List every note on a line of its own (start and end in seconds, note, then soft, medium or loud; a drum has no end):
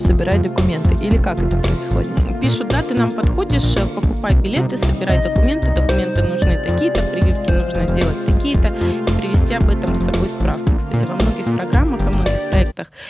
0.00 2.13 C3 medium
0.05 0.15 F1 loud
0.05 2.15 A3 medium
0.05 4.26 F4 medium
0.05 kick loud
0.05 closed hi-hat medium
0.31 0.42 F2 medium
0.31 closed hi-hat medium
0.45 closed hi-hat medium
0.58 0.68 F1 medium
0.58 snare loud
0.58 closed hi-hat medium
0.84 0.95 F2 medium
0.84 kick medium
0.84 closed hi-hat medium
0.98 closed hi-hat soft
1.11 1.21 F1 loud
1.11 kick medium
1.11 closed hi-hat medium
1.37 1.48 F1 loud
1.37 closed hi-hat medium
1.51 1.61 F1 medium
1.51 closed hi-hat medium
1.64 1.74 F1 loud
1.64 snare loud
1.64 closed hi-hat medium
1.91 2.01 A1 medium
1.91 closed hi-hat medium
2.04 closed hi-hat soft
2.17 2.27 A#1 loud
2.17 4.28 D3 medium
2.17 4.28 A#3 medium
2.17 kick medium
2.17 closed hi-hat medium
2.44 2.54 A#2 loud
2.44 closed hi-hat medium
2.57 closed hi-hat medium
2.70 2.80 A#1 medium
2.70 snare loud
2.70 closed hi-hat medium
2.97 3.07 A#2 loud
2.97 closed hi-hat medium
3.10 closed hi-hat soft
3.23 3.34 A#1 loud
3.23 kick loud
3.23 closed hi-hat medium
3.50 3.60 A#1 loud
3.50 closed hi-hat medium
3.63 3.73 A#1 loud
3.63 closed hi-hat medium
3.76 3.87 A#1 loud
3.76 snare loud
3.76 closed hi-hat medium
4.03 4.13 A#1 medium
4.03 kick medium
4.03 closed hi-hat medium
4.16 closed hi-hat soft
4.30 4.40 C2 loud
4.30 8.50 C3 medium
4.30 6.40 G3 medium
4.30 6.40 D#4 medium
4.30 kick medium
4.30 closed hi-hat medium
4.56 4.66 C3 medium
4.56 closed hi-hat medium
4.69 closed hi-hat medium
4.83 4.93 C2 loud
4.83 snare loud
4.83 closed hi-hat medium
5.09 5.19 C3 medium
5.09 5.91 D#5 loud
5.09 kick medium
5.09 closed hi-hat medium
5.23 closed hi-hat soft
5.36 5.46 C2 loud
5.36 kick loud
5.36 closed hi-hat medium
5.62 5.72 C2 medium
5.62 closed hi-hat medium
5.76 5.86 C2 medium
5.76 closed hi-hat medium
5.89 5.99 C2 loud
5.89 6.44 C5 loud
5.89 snare loud
5.89 closed hi-hat medium
6.15 6.26 G1 medium
6.15 closed hi-hat medium
6.29 closed hi-hat soft
6.42 6.52 F1 loud
6.42 8.52 G#3 medium
6.42 10.63 F4 medium
6.42 7.48 D5 loud
6.42 kick medium
6.42 closed hi-hat medium
6.69 6.79 F2 medium
6.69 closed hi-hat medium
6.82 closed hi-hat medium
6.95 7.05 F1 loud
6.95 snare loud
6.95 closed hi-hat medium
7.22 7.32 F2 loud
7.22 kick medium
7.22 closed hi-hat medium
7.35 closed hi-hat soft
7.48 7.58 F1 loud
7.48 8.24 C5 medium
7.48 kick medium
7.48 closed hi-hat medium
7.74 7.85 F1 loud
7.74 closed hi-hat medium
7.88 7.98 F1 medium
7.88 closed hi-hat medium
8.01 8.11 F1 medium
8.01 snare loud
8.01 closed hi-hat medium
8.28 8.38 G1 medium
8.28 kick medium
8.28 closed hi-hat medium
8.41 closed hi-hat soft
8.54 8.65 F1 loud
8.54 10.65 C3 medium
8.54 10.65 A3 medium
8.54 kick loud
8.54 closed hi-hat medium
8.81 8.91 F2 medium
8.81 closed hi-hat medium
8.94 closed hi-hat medium
9.07 9.18 F1 medium
9.07 snare loud
9.07 closed hi-hat medium
9.34 9.44 F2 medium
9.34 kick medium
9.34 closed hi-hat medium
9.47 closed hi-hat soft
9.60 9.71 F1 loud
9.60 kick loud
9.60 closed hi-hat medium
9.87 9.97 F1 loud
9.87 closed hi-hat medium
10.00 10.10 F1 loud
10.00 closed hi-hat medium
10.14 10.24 F1 loud
10.14 snare loud
10.14 closed hi-hat medium
10.40 10.50 A1 medium
10.40 closed hi-hat medium
10.54 closed hi-hat soft
10.67 10.77 A#1 loud
10.67 12.72 D3 medium
10.67 12.72 A#3 medium
10.67 11.72 F4 medium
10.67 kick loud
10.67 closed hi-hat medium
10.93 11.03 A#2 loud
10.93 closed hi-hat medium
11.06 closed hi-hat medium
11.20 11.30 A#1 loud
11.20 snare loud
11.20 closed hi-hat medium
11.46 11.57 A#2 medium
11.46 closed hi-hat medium
11.60 closed hi-hat soft
11.73 11.83 G1 loud
11.73 12.72 G4 medium
11.73 kick loud
11.73 closed hi-hat medium
11.99 12.10 G1 loud
11.99 closed hi-hat medium
12.13 12.23 G1 medium
12.13 closed hi-hat medium
12.26 12.36 G1 loud
12.26 12.72 D5 medium
12.26 snare loud
12.26 closed hi-hat medium
12.53 12.63 G1 loud
12.53 kick medium
12.53 closed hi-hat medium
12.66 closed hi-hat soft